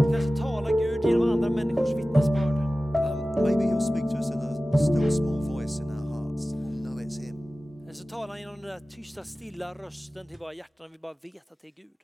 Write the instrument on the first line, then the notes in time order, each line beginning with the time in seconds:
felt piano
Already playing: D2
0.00 A#4
0.68 A4
1.04 F3 A#3 F4 A#4
1.77 C5
2.15 D2 D5
2.94 E5
3.37 G3 A#3 A4 D5
4.73 D2 D5
4.80 D3
4.87 F3
4.94 A3
5.01 A4